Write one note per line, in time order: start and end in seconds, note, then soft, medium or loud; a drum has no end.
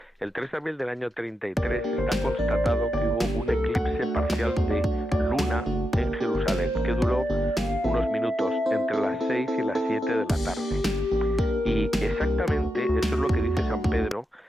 1.57 1.76 G1 loud
1.57 1.76 A#3 medium
1.57 1.76 D4 medium
1.57 1.76 G4 loud
1.57 2.08 A#4 medium
1.57 1.75 D5 medium
1.57 kick loud
1.84 2.03 A#3 medium
1.84 2.03 D4 medium
1.84 2.03 G4 medium
1.98 2.07 G1 medium
1.98 2.07 C5 medium
2.11 2.31 G1 medium
2.11 2.31 A#3 medium
2.11 2.31 D4 medium
2.11 2.31 G4 medium
2.11 2.37 C5 medium
2.11 snare loud
2.25 2.34 A#4 medium
2.38 2.67 A1 medium
2.38 2.58 A#3 medium
2.38 2.58 D4 medium
2.38 2.58 A#4 medium
2.38 2.64 D5 loud
2.52 2.61 C5 medium
2.66 2.85 A#3 medium
2.66 2.85 D4 medium
2.66 2.85 G4 medium
2.66 3.17 D5 loud
2.66 kick medium
2.93 3.12 G1 loud
2.93 3.13 A#3 medium
2.93 3.13 D4 medium
2.93 3.13 G4 medium
2.93 3.11 D5 medium
3.20 3.40 G1 loud
3.20 3.40 A#3 medium
3.20 3.40 D4 medium
3.20 3.40 G4 medium
3.20 snare loud
3.48 3.67 C2 medium
3.48 3.67 A#3 medium
3.48 3.67 D4 medium
3.48 3.67 G4 medium
3.48 3.98 A4 loud
3.48 3.57 A#4 medium
3.75 3.94 D2 loud
3.75 3.94 A3 medium
3.75 3.94 D4 medium
3.75 3.94 F#4 loud
3.75 3.93 F#5 medium
3.75 kick loud
4.02 4.22 A3 medium
4.02 4.22 D4 medium
4.02 4.22 F#4 loud
4.16 4.25 D2 loud
4.16 4.25 D5 medium
4.29 4.49 D2 loud
4.29 4.49 A3 medium
4.29 4.49 D4 medium
4.29 4.49 F#4 medium
4.29 snare loud
4.43 4.52 C5 medium
4.57 4.85 E2 medium
4.57 4.76 A3 medium
4.57 4.76 D4 medium
4.57 4.76 F#4 medium
4.57 kick medium
4.70 4.80 D5 medium
4.84 5.03 A3 medium
4.84 5.03 D4 medium
4.84 5.03 F#4 medium
4.84 kick medium
5.11 5.31 D2 loud
5.11 5.31 A3 medium
5.11 5.31 D4 medium
5.11 5.31 F#4 medium
5.11 5.50 D5 medium
5.11 kick medium
5.39 5.58 D2 medium
5.39 5.58 A3 loud
5.39 5.58 D4 medium
5.39 5.58 F#4 loud
5.39 snare loud
5.66 5.85 F#1 medium
5.66 5.85 A3 medium
5.66 5.85 D4 medium
5.66 5.85 F#4 medium
5.93 6.12 G1 loud
5.93 6.13 A#3 loud
5.93 6.13 D4 medium
5.93 6.13 G4 loud
5.93 6.49 A#4 medium
5.93 kick loud
6.20 6.40 A#3 medium
6.20 6.40 D4 medium
6.20 6.40 G4 loud
6.34 6.44 G1 loud
6.48 6.67 G1 medium
6.48 6.67 A#3 medium
6.48 6.67 D4 medium
6.48 6.67 G4 medium
6.48 7.04 C5 medium
6.48 snare loud
6.75 7.04 A1 medium
6.75 6.94 A#3 medium
6.75 6.94 D4 medium
6.75 6.94 A#4 medium
7.02 7.22 A#3 medium
7.02 7.22 D4 medium
7.02 7.22 G4 medium
7.02 7.58 D5 loud
7.02 kick medium
7.30 7.49 G1 medium
7.30 7.49 A#3 medium
7.30 7.49 D4 medium
7.30 7.49 G4 medium
7.57 7.76 G1 loud
7.57 7.76 A#3 medium
7.57 7.76 D4 medium
7.57 7.76 G4 loud
7.57 7.86 F5 loud
7.57 snare loud
7.84 8.03 A1 medium
7.84 8.28 C4 medium
7.84 8.28 E4 medium
7.84 8.28 A4 medium
7.84 9.75 E5 loud
8.39 8.58 C4 medium
8.39 8.58 E4 medium
8.39 8.58 A4 loud
8.66 8.85 C4 medium
8.66 8.85 E4 medium
8.66 8.85 C5 medium
8.93 9.13 C4 medium
8.93 9.13 E4 medium
8.93 9.13 A4 medium
9.21 9.40 C4 medium
9.21 9.40 E4 medium
9.21 9.40 A4 medium
9.48 9.67 C4 medium
9.48 9.67 E4 medium
9.48 9.67 A4 medium
9.75 9.94 C4 loud
9.75 9.94 E4 loud
9.75 9.94 A4 loud
10.02 10.22 C4 medium
10.02 10.22 E4 medium
10.02 10.22 A4 medium
10.30 10.49 G1 loud
10.30 10.49 A#3 medium
10.30 10.49 D4 medium
10.30 10.49 G4 loud
10.30 10.42 G4 medium
10.30 kick loud
10.30 crash medium
10.57 10.76 A#3 medium
10.57 10.76 D4 medium
10.57 11.40 G4 loud
10.57 10.76 G4 medium
10.71 10.80 G1 loud
10.84 11.03 G1 loud
10.84 11.03 A#3 medium
10.84 11.03 D4 medium
10.84 11.03 G4 medium
10.84 snare loud
11.11 11.40 A1 medium
11.11 11.31 A#3 medium
11.11 11.31 D4 medium
11.11 11.31 G4 medium
11.39 11.58 A#3 medium
11.39 11.58 D4 medium
11.39 11.58 G4 loud
11.39 11.93 A#4 loud
11.39 kick medium
11.66 11.85 G1 loud
11.66 11.85 A#3 medium
11.66 11.85 D4 medium
11.66 11.85 G4 medium
11.93 12.12 G1 loud
11.93 12.13 A#3 medium
11.93 12.13 D4 medium
11.93 12.13 G4 medium
11.93 12.44 A#4 loud
11.93 snare loud
12.20 12.40 C2 medium
12.20 12.40 A#3 medium
12.20 12.40 D4 medium
12.20 12.40 G4 medium
12.48 12.67 D2 loud
12.48 12.67 A3 medium
12.48 12.67 D4 medium
12.48 12.67 F#4 loud
12.48 12.60 F#4 medium
12.48 kick loud
12.75 12.94 A3 medium
12.75 12.94 D4 medium
12.75 12.94 F#4 medium
12.75 14.12 F#4 medium
12.89 12.98 D2 loud
13.02 13.21 D2 loud
13.02 13.22 A3 medium
13.02 13.22 D4 medium
13.02 13.22 F#4 medium
13.02 snare loud
13.29 13.58 E2 medium
13.29 13.49 A3 medium
13.29 13.49 D4 medium
13.29 13.49 F#4 medium
13.29 kick medium
13.57 13.76 A3 loud
13.57 13.76 D4 loud
13.57 13.76 F#4 loud
13.57 kick medium
13.84 14.03 D2 loud
13.84 14.03 A3 medium
13.84 14.03 D4 medium
13.84 14.03 F#4 loud
13.84 kick medium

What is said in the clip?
El 3 de abril del año 33 está constatado que hubo un eclipse parcial de luna en Jerusalén, que duró unos minutos entre las seis y las siete de la tarde. Y exactamente eso es lo que dice San Pedro